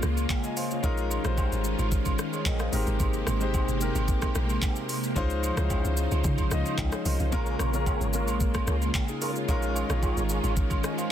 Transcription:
Already playing: string machine C#3 G#3 A#3 F4, grand piano G#3 A#3 C#4 F4 A#4
0.02 log drum bass C#2, cross-stick, shaker
0.17 high agogo, shaker
0.30 kick, clap, low woodblock, shaker
0.44 grand piano D#5 G#5, shaker
0.57 grand piano C5 F5, open hi-hat, high agogo, shaker
0.71 grand piano G#4 C#5, shaker
0.83 log drum bass A#1, string machine D#3 G#3 C#4 F4, grand piano G#3 C#4 D#4 F4 A#4, kick, high agogo, shaker
0.97 shaker
1.11 high agogo, shaker
1.24 log drum bass A#1, grand piano G3 C#4 D#4 F4 C5, cross-stick, shaker
1.30 grand piano G#3
1.38 kick, high agogo, low woodblock, shaker
1.52 log drum bass G#1, shaker
1.64 shaker
1.79 log drum bass G#1, high agogo, shaker
1.92 kick, shaker
2.05 kick, high agogo, shaker
2.19 cross-stick, shaker
2.33 grand piano G#4 C#5, high agogo, shaker
2.46 log drum bass A#1, grand piano A#4 D#5, kick, clap, low woodblock, shaker
2.59 grand piano C5 F5, cross-stick, shaker
2.72 log drum bass G#1, string machine C3 A#3 G4, grand piano G#3 C4 D#4 G4 A#4, open hi-hat, high agogo, shaker
2.87 log drum bass G#1, shaker
3.00 log drum bass G#1, kick, high agogo, shaker
3.13 shaker
3.27 log drum bass G#1, cross-stick, high agogo, shaker
3.40 grand piano G#3 C4 D#4 G4 C5, shaker
3.54 kick, high agogo, low woodblock, shaker
3.68 log drum bass G1, shaker
3.80 grand piano G#3 C4 D#4 G4 A#4, shaker
3.95 log drum bass G#1, high agogo, shaker
4.08 kick, shaker
4.22 kick, cross-stick, high agogo, shaker
4.35 log drum bass A#1, cross-stick, shaker
4.50 high agogo, shaker
4.62 kick, clap, low woodblock, shaker
4.76 shaker
4.89 open hi-hat, high agogo, shaker
5.03 shaker
5.15 log drum bass C#2, string machine C#3 F3 D#4 C5, grand piano G#3 C#4 D#4 F4 C5, kick, high agogo, shaker
5.30 shaker
5.43 high agogo, shaker
5.57 log drum bass C#2, grand piano G#3 C#4 D#4 E4 C5, cross-stick, shaker
5.64 grand piano F4
5.70 kick, high agogo, low woodblock, shaker
5.85 log drum bass C#2, shaker
5.97 shaker
6.11 log drum bass C#2, high agogo, shaker
6.24 log drum bass C#3, kick, shaker
6.38 kick, high agogo, shaker
6.51 log drum bass C#2, grand piano G#3 C#4 D#4 F4 D#5, cross-stick, shaker
6.66 high agogo, shaker
6.78 log drum bass C#2, kick, clap, low woodblock, shaker
6.92 grand piano G#4 C#5, cross-stick, shaker
7.05 log drum bass C2, grand piano A#4 D#5, open hi-hat, high agogo, shaker
7.20 log drum bass C2, grand piano C5 F5, shaker
7.32 log drum bass A#1, grand piano G#3 A#3 C#4 F4 A#4, string machine G#3 A#3 F4, tonewheel organ G#4 A#4 C#5, kick, high agogo, shaker
7.46 shaker
7.59 log drum bass A#1, cross-stick, high agogo, shaker
7.73 grand piano G#3 A#3 C#4 F4 A#4, shaker
7.86 kick, high agogo, low woodblock, shaker
8.01 log drum bass G#1, shaker
8.13 grand piano G#3 A#3 C#4 F4 A#4, tonewheel organ G#4 A#4 C#5, shaker
8.28 log drum bass A#1, high agogo, shaker
8.40 kick, shaker
8.54 kick, cross-stick, high agogo, shaker
8.67 log drum bass C#2, tonewheel organ G#4 A#4 C#5, cross-stick, shaker
8.82 high agogo, shaker
8.94 kick, clap, low woodblock, shaker
9.08 grand piano D#4 G#4, shaker
9.21 grand piano F4 A#4, tonewheel organ G#4 A#4 C#5, open hi-hat, high agogo, shaker
9.36 grand piano G#4 C#5, shaker
9.48 log drum bass A#1, string machine D#3 G#3 C#4, grand piano G#3 C#4 D#4 F4 A#4, tonewheel organ F4 G#4 C#5, kick, high agogo, shaker
9.62 shaker
9.76 high agogo, shaker
9.89 log drum bass A#1, grand piano G#3 C#4 D#4 F4 C#5, cross-stick, shaker
10.03 kick, high agogo, low woodblock, shaker
10.17 log drum bass G#1, shaker
10.29 tonewheel organ F4 G#4 C#5, shaker
10.44 log drum bass G#1, high agogo, shaker
10.57 kick, shaker
10.70 kick, high agogo, shaker
10.84 tonewheel organ F4 G#4 C#5, grand piano D#5 G#5, cross-stick, shaker
10.98 grand piano C5 F5, high agogo, shaker

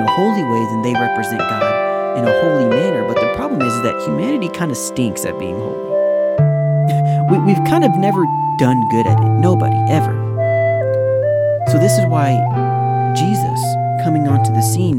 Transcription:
Already playing: harmonium E3 C4 G4, harp G5 A5
0.08 harp B5
0.94 harmonium G3 F4, harp G5
1.39 harp E5
1.61 harp D5
2.26 harp C5
2.71 harp B4
3.16 harp D5
3.60 harmonium E4 C5, harp E5
5.90 flute D5
6.38 harp D3, flute E5
6.84 flute F5
7.28 harp D4 E4 F4, flute G5
7.36 flute A5
7.45 flute G5
8.13 flute B5
8.22 flute A5
8.65 flute A5
9.07 harp A2, flute G5
9.16 flute A5
9.22 flute G5
9.50 flute G5
9.95 harp A3 C4 G4
10.37 flute E5
10.81 flute C5
11.22 flute D5
11.59 flute F5
11.66 harp B2, flute E5
12.09 flute F5
12.46 flute A5
12.51 harp A3 B3, flute G5
12.56 harp G4
13.41 flute A5
13.63 flute F5
14.29 harp A2, flute G5

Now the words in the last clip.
a holy way, then they represent God in a holy manner. But the problem is, is that humanity kind of stinks at being holy. we, we've kind of never done good at it. Nobody, ever. So, this is why Jesus coming onto the scene